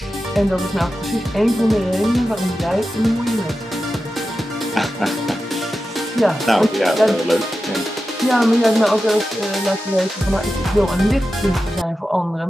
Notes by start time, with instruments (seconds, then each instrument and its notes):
Already playing: string section A#2 D3 G3 D4 G4, riser
0.02 analog synth bass G2, supersaw synth G4, synth pluck A#4, grand piano G5, closed hi-hat
0.13 analog synth bass G1, synth pluck D4, supersaw synth G4, grand piano G5, open hi-hat, tambourine
0.24 analog synth bass G1, supersaw synth A#4 D5, synth pluck D5, grand piano D6, closed hi-hat, tambourine
0.36 synth pluck D4, supersaw synth G4, grand piano G5, kick, snare, closed hi-hat, tambourine
0.47 analog synth bass G1, supersaw synth G4, grand piano G5, synth pluck G5, closed hi-hat
0.58 analog synth bass G1, synth pluck D4, supersaw synth A#4 D5, grand piano D6, open hi-hat, tambourine
0.69 analog synth bass G1, supersaw synth G4, synth pluck A#4, grand piano G5, closed hi-hat, tambourine
0.80 synth pluck D4, supersaw synth G4, grand piano G5, kick, snare, closed hi-hat, tambourine
0.92 analog synth bass G1, supersaw synth A#4 D5, synth pluck D5, grand piano D6, closed hi-hat
1.03 analog synth bass G1, synth pluck D4, supersaw synth G4, grand piano G5, open hi-hat, tambourine
1.13 analog synth bass G1, supersaw synth G4, synth pluck G5, grand piano G5, closed hi-hat, tambourine
1.25 synth pluck D4, string section F4, supersaw synth A#4 D5, grand piano D6, kick, snare, closed hi-hat
1.37 analog synth bass G1, supersaw synth G4, synth pluck A#4, grand piano G5, closed hi-hat
1.48 analog synth bass G1, synth pluck D4, supersaw synth G4, grand piano G5, open hi-hat, tambourine
1.59 analog synth bass G1, supersaw synth G4, synth pluck D5, grand piano G5, closed hi-hat, tambourine
1.70 synth pluck D4, supersaw synth A#4 D5, grand piano D6, kick, snare, closed hi-hat, tambourine
1.81 analog synth bass G2, supersaw synth G4, grand piano G5, synth pluck G5, closed hi-hat
1.92 analog synth bass G1, synth pluck D4, supersaw synth G4, grand piano G5, open hi-hat, tambourine
2.04 analog synth bass G1, supersaw synth A#4 D5, synth pluck A#4, grand piano D6, closed hi-hat, tambourine
2.15 synth pluck D4, supersaw synth G4, grand piano G5, kick, snare, closed hi-hat
2.26 analog synth bass G1, supersaw synth G4, synth pluck D5, grand piano G5, open hi-hat
2.37 analog synth bass G1, supersaw synth G4 C5, synth pluck A#4, grand piano C6, open hi-hat, tambourine
2.48 analog synth bass F1, supersaw synth G4, synth pluck A#4, grand piano G5, closed hi-hat, tambourine
2.59 synth pluck D4, supersaw synth G4, kick, snare, closed hi-hat, tambourine
2.71 analog synth bass G2, synth pluck D4, supersaw synth G4 A#4, grand piano A#5, closed hi-hat
2.82 analog synth bass G1, supersaw synth G4, synth pluck G4, grand piano G5, open hi-hat, tambourine
2.93 analog synth bass G1, supersaw synth G4, grand piano G5, synth pluck G5, closed hi-hat, tambourine
3.04 string section A#2 D3 F3, synth pluck D4, supersaw synth D5 F5, grand piano F6, kick, snare, closed hi-hat, tambourine
3.16 analog synth bass A#1, synth pluck D4, supersaw synth A#4, grand piano A#5, closed hi-hat
3.27 analog synth bass A#1, synth pluck D4, supersaw synth A#4, grand piano A#5, snare, open hi-hat, tambourine
3.38 analog synth bass A#1, supersaw synth A#4, synth pluck A#4, grand piano A#5, closed hi-hat, tambourine
3.49 synth pluck D4, supersaw synth D5 F5, grand piano F6, kick, snare, closed hi-hat, tambourine
3.60 analog synth bass A#2, supersaw synth A#4, synth pluck D5, grand piano A#5, closed hi-hat
3.72 analog synth bass A#1, synth pluck D4, supersaw synth A#4, grand piano A#5, snare, open hi-hat, tambourine
3.83 analog synth bass A#1, synth pluck D4, supersaw synth D5 F5, grand piano F6, closed hi-hat, tambourine
3.94 synth pluck D4, supersaw synth A#4, grand piano A#5, kick, snare, closed hi-hat, tambourine
4.05 analog synth bass A#1, synth pluck A#4, supersaw synth A#4, grand piano A#5, closed hi-hat
4.16 analog synth bass A#1, synth pluck D4, supersaw synth A#4 G5, grand piano G6, snare, open hi-hat, tambourine
4.28 analog synth bass A#1, supersaw synth A#4, synth pluck D5, grand piano A#5, closed hi-hat, tambourine
4.38 synth pluck D4, supersaw synth A#4, kick, snare, closed hi-hat, tambourine
4.50 analog synth bass A#1, synth pluck D4, supersaw synth D5 F5, grand piano F6, closed hi-hat
4.61 analog synth bass A#1, synth pluck D4, supersaw synth A#4, grand piano A#5, snare, open hi-hat, tambourine
4.72 analog synth bass A#1, synth pluck A#4, supersaw synth A#4, grand piano A#5, closed hi-hat, tambourine
4.83 synth pluck D4, supersaw synth D5 F5, grand piano F6, kick, snare, closed hi-hat, tambourine
4.95 analog synth bass A#1, supersaw synth A#4, synth pluck D5, grand piano A#5, closed hi-hat
5.06 analog synth bass A#1, synth pluck D4, supersaw synth A#4, grand piano A#5, snare, open hi-hat, tambourine
5.17 analog synth bass A#1, synth pluck D4, supersaw synth A#4, grand piano A#5, closed hi-hat, tambourine
5.28 synth pluck D4, supersaw synth D5 F5, grand piano F6, kick, snare, closed hi-hat, tambourine
5.39 analog synth bass A#2, synth pluck A#4, supersaw synth A#4, grand piano A#5, closed hi-hat
5.50 analog synth bass A#1, synth pluck D4, supersaw synth A#4, grand piano A#5, snare, open hi-hat, tambourine
5.61 analog synth bass A#1, supersaw synth D5 F5, synth pluck D5, grand piano F6, closed hi-hat, tambourine
5.73 synth pluck D4, supersaw synth A#4, grand piano A#5, kick, snare, closed hi-hat, tambourine
5.84 analog synth bass A#1, synth pluck D4, supersaw synth A#4, grand piano A#5, closed hi-hat
5.96 analog synth bass A#1, synth pluck D4, supersaw synth A#4 G5, grand piano G6, snare, open hi-hat, tambourine
6.06 analog synth bass A#1, supersaw synth A#4, synth pluck A#4, grand piano A#5, closed hi-hat, tambourine
6.18 synth pluck D4, supersaw synth A#4, grand piano A#5, kick, snare, closed hi-hat, tambourine
6.29 analog synth bass A#1, supersaw synth D5 F5, synth pluck D5, grand piano F6, closed hi-hat
6.40 analog synth bass A#1, synth pluck D4, supersaw synth A#4, grand piano A#5, snare, open hi-hat, tambourine
6.51 analog synth bass A#1, synth pluck D4, supersaw synth A#4, grand piano A#5, closed hi-hat, tambourine
6.63 string section G#2 C3 D#3 C4 D#4, synth pluck D#4, supersaw synth C5 D#5, grand piano D#6, kick, snare, closed hi-hat, tambourine
6.74 analog synth bass G#1, supersaw synth G#4, synth pluck C5, grand piano G#5, snare, closed hi-hat
6.85 analog synth bass G#1, synth pluck D#4, supersaw synth G#4, grand piano G#5, snare, open hi-hat, tambourine
6.96 analog synth bass G#1, supersaw synth G#4, synth pluck D#5, grand piano G#5, snare, closed hi-hat, tambourine
7.07 synth pluck D#4, supersaw synth C5 D#5, grand piano D#6, kick, snare, closed hi-hat, tambourine
7.19 analog synth bass G#2, synth pluck D#4, supersaw synth G#4, grand piano G#5, snare, closed hi-hat
7.30 analog synth bass G#1, synth pluck D#4, supersaw synth G#4, grand piano G#5, snare, open hi-hat, tambourine
7.41 analog synth bass G#1, synth pluck C5, supersaw synth C5 D#5, grand piano D#6, snare, closed hi-hat, tambourine
7.52 synth pluck D#4, supersaw synth G#4, grand piano G#5, kick, snare, closed hi-hat, tambourine
7.63 analog synth bass G#1, supersaw synth G#4, synth pluck D#5, grand piano G#5, snare, closed hi-hat
7.75 analog synth bass G#1, synth pluck D#4, supersaw synth G#4 F5, grand piano F6, snare, open hi-hat, tambourine
7.86 analog synth bass G#1, synth pluck D#4, supersaw synth G#4, grand piano G#5, snare, closed hi-hat, tambourine
7.97 synth pluck D#4, supersaw synth G#4, grand piano G#5, kick, snare, closed hi-hat, tambourine
8.08 analog synth bass G#1, synth pluck C5, supersaw synth C5 D#5, grand piano D#6, snare, closed hi-hat
8.19 analog synth bass G#1, synth pluck D#4, supersaw synth G#4, grand piano G#5, snare, open hi-hat, tambourine
8.30 analog synth bass G#1, supersaw synth G#4, synth pluck D#5, grand piano G#5, snare, closed hi-hat, tambourine
8.42 string section D4, synth pluck D#4, supersaw synth C5 D#5, grand piano D#6, kick, snare, closed hi-hat, tambourine
8.53 analog synth bass G#1, synth pluck D#4, supersaw synth G#4, grand piano G#5, snare, closed hi-hat
8.64 analog synth bass G#1, synth pluck D#4, supersaw synth G#4, grand piano G#5, snare, open hi-hat, tambourine
8.75 analog synth bass G#1, supersaw synth G#4, synth pluck C5, grand piano G#5, snare, closed hi-hat, tambourine
8.86 synth pluck D#4, supersaw synth C5 D#5, grand piano D#6, kick, snare, closed hi-hat, tambourine
8.98 analog synth bass G#2, supersaw synth G#4, synth pluck D#5, grand piano G#5, snare, closed hi-hat
9.09 analog synth bass G#1, synth pluck D#4, supersaw synth G#4, grand piano G#5, snare, open hi-hat, tambourine
9.20 analog synth bass G#1, synth pluck D#4, supersaw synth D#5 G5, grand piano G6, snare, closed hi-hat, tambourine
9.31 synth pluck D#4, supersaw synth G#4, grand piano G#5, kick, snare, closed hi-hat, tambourine
9.43 analog synth bass G#1, supersaw synth G#4, synth pluck C5, grand piano G#5, snare, open hi-hat
9.54 analog synth bass G#1, synth pluck D#4, supersaw synth G5 A#5, grand piano A#6, snare, open hi-hat, tambourine
9.65 analog synth bass G#1, supersaw synth G#4, synth pluck D#5, grand piano G#5, snare, closed hi-hat, tambourine
9.76 synth pluck D#4
9.87 synth pluck D#4
9.98 synth pluck D#4, snare
10.10 synth pluck C5, snare
10.21 string section C3 F3 G3 G#3 F4, synth pluck F4, supersaw synth D#5 G5, grand piano G6, kick, closed hi-hat, crash, tambourine, downlifter
10.32 analog synth bass F1, synth pluck G#4, supersaw synth C5, grand piano C6, closed hi-hat
10.43 analog synth bass F1, synth pluck F4, supersaw synth C5, grand piano C6, open hi-hat, tambourine
10.54 analog synth bass F1, supersaw synth C5, synth pluck C5, grand piano C6, closed hi-hat, tambourine
10.66 synth pluck F4, supersaw synth D#5 G5, grand piano G6, kick, clap, closed hi-hat, tambourine
10.77 analog synth bass F2, synth pluck F4, supersaw synth C5, grand piano C6, closed hi-hat
10.88 analog synth bass F1, synth pluck F4, supersaw synth C5, grand piano C6, open hi-hat, tambourine
10.99 analog synth bass F1, synth pluck G#4, supersaw synth D#5 G5, grand piano G6, closed hi-hat, tambourine
11.10 synth pluck F4, supersaw synth C5, grand piano C6, kick, closed hi-hat, tambourine
11.22 analog synth bass F1, synth pluck C5, supersaw synth C5, grand piano C6, closed hi-hat, tambourine
11.33 analog synth bass F1, synth pluck F4, supersaw synth F5 G#5, grand piano G#6, open hi-hat, tambourine
11.44 analog synth bass F1, synth pluck F4, supersaw synth C5, grand piano C6, closed hi-hat, tambourine
11.55 synth pluck F4, supersaw synth C5, grand piano C6, kick, clap, closed hi-hat, tambourine
11.66 analog synth bass F1, synth pluck G#4, supersaw synth D#5 G5, grand piano G6, closed hi-hat
11.77 analog synth bass F1, synth pluck F4, supersaw synth C5, grand piano C6, open hi-hat, tambourine